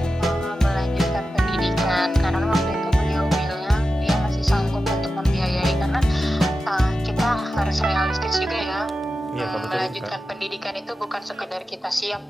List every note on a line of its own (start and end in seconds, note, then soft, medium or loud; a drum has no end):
0.00 0.38 E1 medium
0.00 0.23 B3 medium
0.00 0.23 E4 medium
0.05 0.21 E3 soft
0.05 0.22 G#3 medium
0.22 0.42 E3 medium
0.22 0.42 G#3 medium
0.22 0.41 B3 medium
0.22 0.40 E4 medium
0.22 0.47 G#4 medium
0.22 0.48 B4 medium
0.22 0.48 E5 loud
0.22 snare loud
0.22 closed hi-hat medium
0.41 0.60 E3 soft
0.41 0.60 G#3 medium
0.41 0.61 B3 soft
0.41 0.61 E4 soft
0.41 closed hi-hat medium
0.60 1.15 B1 medium
0.60 1.00 E2 medium
0.60 1.00 B2 medium
0.60 0.97 E3 medium
0.60 0.98 G#3 medium
0.60 0.99 B3 medium
0.60 0.99 E4 loud
0.60 kick loud
0.60 closed hi-hat medium
0.98 1.37 E3 medium
0.98 1.38 G#3 medium
0.98 1.39 B3 medium
0.98 1.38 E4 medium
0.98 1.25 G#4 medium
0.98 1.25 B4 medium
0.98 1.25 E5 loud
0.98 snare loud
0.98 closed hi-hat medium
1.38 1.93 A1 medium
1.38 1.58 A2 medium
1.38 1.58 E3 medium
1.38 1.58 G3 medium
1.38 1.57 C#4 medium
1.38 1.57 E4 medium
1.38 1.58 F#4 medium
1.38 kick loud
1.38 closed hi-hat medium
1.58 1.76 G3 soft
1.58 1.77 C#4 medium
1.58 1.77 E4 medium
1.58 1.77 A4 medium
1.77 1.96 E3 medium
1.77 1.97 G3 medium
1.77 1.96 C#4 medium
1.77 1.95 E4 medium
1.77 2.02 A4 medium
1.77 2.53 B4 medium
1.77 2.02 C#5 medium
1.77 2.03 E5 loud
1.77 snare loud
1.77 closed hi-hat medium
1.96 2.14 G3 soft
1.96 2.14 C#4 medium
1.96 2.14 E4 medium
1.96 closed hi-hat medium
2.14 2.70 E1 medium
2.14 2.54 A2 medium
2.14 2.52 E3 medium
2.14 2.52 G3 medium
2.14 2.53 C#4 medium
2.14 2.54 E4 medium
2.14 kick loud
2.14 closed hi-hat medium
2.53 2.92 E3 medium
2.53 2.92 G3 medium
2.53 2.93 C#4 medium
2.53 2.93 E4 medium
2.53 2.72 A4 medium
2.53 2.79 A4 medium
2.53 2.80 C#5 medium
2.53 2.80 E5 medium
2.53 snare medium
2.53 closed hi-hat medium
2.74 2.92 A4 medium
2.92 3.47 D2 medium
2.92 3.12 D3 medium
2.92 3.12 A3 medium
2.92 3.12 D4 medium
2.92 3.11 F#4 medium
2.92 3.30 A4 medium
2.92 kick loud
2.92 closed hi-hat medium
3.12 3.31 A3 soft
3.12 3.32 D4 medium
3.12 3.32 F#4 medium
3.31 3.70 D3 medium
3.31 3.70 A3 medium
3.31 3.70 D4 medium
3.31 3.71 F#4 medium
3.31 3.56 A4 medium
3.31 3.57 D5 medium
3.31 3.57 F#5 loud
3.31 snare loud
3.31 closed hi-hat medium
3.51 closed hi-hat medium
3.70 4.03 C#2 medium
3.70 4.08 A3 medium
3.70 4.09 D4 medium
3.70 4.10 F#4 medium
3.70 kick loud
3.70 closed hi-hat medium
4.08 4.42 B1 medium
4.08 4.28 D3 medium
4.08 4.29 A3 medium
4.08 4.28 D4 medium
4.08 4.27 F#4 medium
4.08 4.34 A4 medium
4.08 4.34 D5 medium
4.08 4.35 F#5 medium
4.08 snare loud
4.08 closed hi-hat medium
4.28 4.48 A3 soft
4.28 4.48 D4 soft
4.28 4.47 F#4 medium
4.47 5.02 A1 medium
4.47 4.67 A2 medium
4.47 4.67 E3 medium
4.47 4.67 G3 medium
4.47 4.67 C#4 medium
4.47 4.66 G4 loud
4.47 kick loud
4.47 closed hi-hat medium
4.67 4.86 G3 soft
4.67 4.87 C#4 soft
4.67 4.87 G4 soft
4.67 closed hi-hat medium
4.86 5.25 E3 medium
4.86 5.25 G3 medium
4.86 5.25 C#4 medium
4.86 5.25 G4 medium
4.86 5.11 A4 medium
4.86 5.11 C#5 medium
4.86 5.12 E5 loud
4.86 snare loud
4.86 closed hi-hat medium
5.06 closed hi-hat medium
5.25 5.58 B1 medium
5.25 5.64 A2 medium
5.25 5.62 E3 medium
5.25 5.63 G3 medium
5.25 5.64 C#4 medium
5.25 5.64 G4 medium
5.25 kick medium
5.25 closed hi-hat medium
5.46 closed hi-hat medium
5.63 5.97 C#2 medium
5.63 5.83 E3 medium
5.63 5.83 G3 medium
5.63 5.82 C#4 medium
5.63 5.81 G4 medium
5.63 5.88 A4 medium
5.63 5.88 C#5 medium
5.63 5.89 E5 medium
5.63 snare medium
5.63 closed hi-hat medium
5.82 6.02 G3 soft
5.82 6.02 C#4 soft
5.82 6.02 G4 medium
5.82 closed hi-hat medium
6.01 6.57 D2 medium
6.01 6.21 D3 medium
6.01 6.22 A3 medium
6.01 6.21 D4 medium
6.01 6.20 F#4 medium
6.01 kick loud
6.01 closed hi-hat medium
6.21 6.40 A3 soft
6.21 6.41 D4 medium
6.21 6.41 F#4 medium
6.21 closed hi-hat medium
6.40 6.77 D3 medium
6.40 6.78 A3 medium
6.40 6.78 D4 medium
6.40 6.78 F#4 medium
6.40 6.66 A4 medium
6.40 6.66 D5 medium
6.40 6.66 F#5 loud
6.40 snare loud
6.40 closed hi-hat medium
6.60 closed hi-hat medium
6.78 7.34 A1 medium
6.78 7.15 D3 medium
6.78 7.16 A3 medium
6.78 7.17 D4 medium
6.78 7.17 F#4 medium
6.78 kick loud
6.78 closed hi-hat medium
6.99 closed hi-hat medium
7.16 7.52 D3 medium
7.16 7.56 A3 medium
7.16 7.57 D4 medium
7.16 7.57 F#4 medium
7.16 7.43 A4 medium
7.16 7.43 D5 medium
7.16 7.43 F#5 medium
7.16 snare loud
7.16 closed hi-hat medium
7.38 closed hi-hat medium
7.53 10.57 D2 medium
7.53 11.03 D3 medium
7.53 10.54 A4 medium
7.53 10.57 D5 medium
7.58 11.08 A3 medium
7.58 11.11 D4 medium
7.58 10.61 F#5 medium
7.65 11.15 F#4 medium
7.84 7.95 E5 medium
7.96 8.08 D5 medium
8.10 8.22 B4 medium
8.22 8.35 A4 medium
8.34 8.47 F#4 medium
8.47 8.60 E4 medium
8.61 8.72 D4 medium
8.74 11.43 D4 medium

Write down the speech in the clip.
uh, melanjutkan pendidikan. Karena waktu itu beliau bilang dia masih sanggup untuk membiayai. Karena uh, kita harus realistis juga ya. Iya, Uh, betul melanjutkan pendidikan itu bukan sekedar kita siap